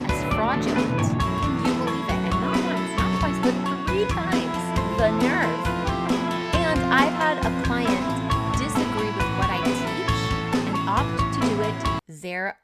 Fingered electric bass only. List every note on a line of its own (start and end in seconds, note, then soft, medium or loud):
0.09 0.26 D2 medium
0.31 0.74 D2 medium
0.87 1.12 E2 medium
1.20 1.37 F#2 medium
1.43 1.93 E2 medium
2.09 2.26 F#2 medium
2.32 2.83 F#2 medium
2.99 3.15 F#2 medium
3.21 3.71 F#2 medium
3.88 4.04 F#2 medium
4.10 4.43 E2 medium
4.53 4.87 F2 medium
4.98 5.49 E2 medium
5.65 5.82 F2 medium
5.87 6.38 F2 medium
6.54 6.71 F2 medium
6.76 7.27 F2 medium
7.42 7.59 F2 medium
7.65 7.82 F2 medium
7.86 8.06 G1 medium
8.07 8.28 A1 medium
8.31 8.48 A1 medium
8.54 9.04 G1 medium
9.20 9.37 A1 medium
9.42 9.93 A1 medium
10.09 10.26 A1 medium
10.31 10.82 A1 medium
10.97 11.14 A1 medium
11.19 11.70 A1 medium
11.86 11.99 A1 medium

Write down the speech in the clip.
as fraudulent can you believe it? And not once, not twice, but three times. The nerve. And I've had a client disagree with what I teach and opt to do it their